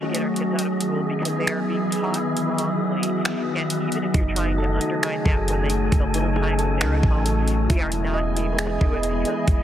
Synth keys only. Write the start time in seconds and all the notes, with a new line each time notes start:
4.14 D#4
4.58 A4
4.81 D#4
5.03 G#4
5.25 A4
5.70 G#4
6.15 D#4
6.36 G#4
6.59 A4
6.81 D#4
7.25 A4
7.70 E4
8.14 D#5
8.36 E4
8.59 G#4
8.81 D#5
9.25 G#4